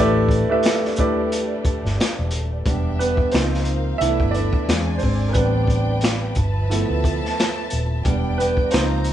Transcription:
0.00 0.43 A1 loud
0.00 2.63 G3 medium
0.00 0.38 A3 loud
0.00 2.63 A3 medium
0.00 2.63 D4 medium
0.00 0.38 E4 loud
0.00 0.38 G4 medium
0.00 0.39 B4 loud
0.00 0.39 D5 loud
0.28 kick medium
0.28 closed hi-hat medium
0.49 0.89 A3 medium
0.49 0.89 E4 medium
0.49 0.90 G4 medium
0.49 0.90 B4 medium
0.49 0.90 E5 medium
0.63 finger snap medium
0.63 snare loud
0.63 closed hi-hat medium
0.85 snare soft
0.96 2.07 A3 medium
0.96 2.08 E4 medium
0.96 2.08 G4 medium
0.96 2.08 B4 medium
0.96 2.09 D5 medium
0.96 kick medium
0.96 closed hi-hat medium
1.32 closed hi-hat medium
1.65 muted fingered electric bass stroke soft
1.65 kick loud
1.65 closed hi-hat medium
1.85 1.97 G1 medium
1.85 snare soft
2.00 finger snap medium
2.00 snare medium
2.00 closed hi-hat medium
2.19 2.33 E1 medium
2.31 2.62 D#1 medium
2.31 closed hi-hat medium
2.66 3.25 E1 loud
2.66 3.30 G3 soft
2.66 3.00 B3 soft
2.66 3.33 D4 medium
2.66 3.31 D4 medium
2.66 3.33 G4 medium
2.66 3.33 E5 medium
2.66 kick loud
2.66 closed hi-hat medium
2.99 3.32 B3 medium
2.99 3.34 B4 medium
2.99 closed hi-hat medium
3.17 kick medium
3.32 3.93 C#2 loud
3.32 3.97 F3 soft
3.32 3.98 A#3 soft
3.32 3.98 C4 medium
3.32 4.00 D#4 medium
3.32 3.98 D#4 medium
3.32 4.00 A#4 medium
3.32 4.02 C5 medium
3.32 4.00 C5 medium
3.32 4.00 F5 medium
3.32 finger snap medium
3.32 snare loud
3.32 closed hi-hat medium
3.54 snare soft
3.65 closed hi-hat medium
3.98 4.18 C2 medium
3.98 4.47 E3 medium
3.98 4.48 A3 soft
3.98 4.48 B3 soft
3.98 6.34 D4 medium
3.98 4.67 A4 medium
3.98 4.67 B4 medium
3.98 4.31 E5 loud
3.98 4.67 E5 medium
3.98 closed hi-hat medium
4.02 4.34 D4 medium
4.02 4.33 E4 medium
4.20 4.49 G1 medium
4.20 kick medium
4.31 5.02 D5 medium
4.31 closed hi-hat medium
4.36 4.68 D4 medium
4.53 kick loud
4.67 4.98 E2 medium
4.67 5.32 G#3 soft
4.67 5.02 C4 soft
4.67 5.33 D4 medium
4.67 6.35 D5 medium
4.67 5.35 G#5 medium
4.67 finger snap medium
4.67 snare medium
4.67 closed hi-hat medium
4.98 5.29 C5 medium
4.98 open hi-hat soft
5.03 5.32 G#1 medium
5.03 5.28 C4 medium
5.03 kick medium
5.28 5.35 A#4 soft
5.33 6.33 A1 medium
5.33 6.33 G3 medium
5.33 6.34 B3 medium
5.33 6.33 C4 medium
5.33 6.33 D4 medium
5.33 6.31 B4 medium
5.33 8.02 B4 medium
5.33 6.36 G5 medium
5.33 kick loud
5.33 closed hi-hat medium
5.67 kick medium
5.67 closed hi-hat medium
6.01 finger snap medium
6.01 snare loud
6.01 closed hi-hat medium
6.35 6.83 G1 loud
6.35 8.04 F3 medium
6.35 8.04 E5 medium
6.35 8.04 A5 medium
6.35 kick medium
6.35 closed hi-hat medium
6.70 8.01 F3 medium
6.70 8.01 A3 medium
6.70 8.01 B3 soft
6.70 8.01 E4 medium
6.70 closed hi-hat medium
6.90 7.19 D2 medium
7.04 kick medium
7.04 closed hi-hat medium
7.25 snare soft
7.39 finger snap medium
7.39 snare medium
7.39 closed hi-hat medium
7.70 8.02 D#1 medium
7.70 closed hi-hat medium
8.04 8.65 E1 loud
8.04 8.70 G3 medium
8.04 8.38 B3 soft
8.04 8.70 D4 medium
8.04 8.72 E4 medium
8.04 8.71 D5 medium
8.04 8.71 G5 medium
8.04 kick loud
8.04 closed hi-hat medium
8.38 8.71 B3 medium
8.38 8.70 B4 medium
8.38 closed hi-hat medium
8.57 kick medium
8.71 9.12 C#2 loud
8.71 9.12 F3 medium
8.71 9.12 A#3 soft
8.71 9.12 C4 medium
8.71 9.12 D#4 medium
8.71 9.12 C5 medium
8.71 9.12 F5 medium
8.71 9.12 A#5 medium
8.71 finger snap medium
8.71 snare loud
8.71 closed hi-hat medium
9.04 closed hi-hat medium

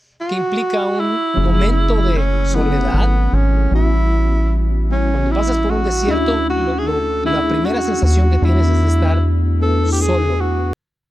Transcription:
0.21 1.01 F#4 medium
1.00 2.18 E4 medium
1.34 2.89 F#1 medium
1.34 2.35 F#3 medium
1.34 2.35 A3 medium
1.34 2.35 C#4 medium
1.34 2.36 E4 medium
1.34 2.36 G#4 medium
2.16 2.57 C#4 medium
2.53 3.53 F#3 soft
2.53 3.53 A3 soft
2.53 3.37 B3 medium
2.53 3.54 C#4 soft
2.53 3.54 E4 soft
2.53 2.61 G#4 soft
2.63 3.58 A4 medium
2.94 3.28 G#1 medium
3.33 3.67 G#1 medium
3.33 3.72 C#4 medium
3.70 6.09 A1 medium
3.70 4.70 G3 medium
3.70 4.71 B3 medium
3.70 4.71 C#4 medium
3.70 4.72 E4 medium
3.70 4.72 F#4 medium
3.75 4.60 E4 medium
4.89 5.88 G3 medium
4.89 5.89 B3 soft
4.89 5.89 C#4 soft
4.89 5.33 C#4 medium
4.89 5.90 E4 soft
4.89 5.90 F#4 medium
5.31 5.72 E4 medium
5.70 6.12 F#4 medium
6.06 7.65 D2 medium
6.06 7.06 A3 medium
6.06 7.06 C#4 medium
6.06 7.07 D4 medium
6.06 7.07 E4 medium
6.06 7.08 F#4 medium
6.11 6.48 E4 medium
6.50 6.80 F#4 medium
6.79 6.89 G#4 medium
6.88 7.25 A4 medium
7.24 8.24 A3 medium
7.24 8.24 C#4 soft
7.24 8.24 D4 soft
7.24 7.67 E4 medium
7.24 8.25 E4 soft
7.24 8.25 G#4 medium
7.64 7.99 E2 medium
7.64 8.03 F#4 medium
8.03 8.38 D#2 medium
8.03 8.46 F#4 medium
8.41 10.73 E2 medium
8.41 8.48 G#3 medium
8.41 9.41 B3 medium
8.41 9.42 D4 medium
8.41 9.42 E4 medium
8.41 9.43 F#4 medium
8.45 9.44 A3 medium
8.45 9.34 E4 medium
9.59 10.59 A3 medium
9.59 10.59 B3 soft
9.59 10.60 D4 soft
9.59 10.60 E4 soft
9.59 9.91 A4 medium
9.59 10.60 B4 medium
9.92 10.03 G4 medium
10.01 10.42 G#4 medium
10.40 10.73 F#4 medium

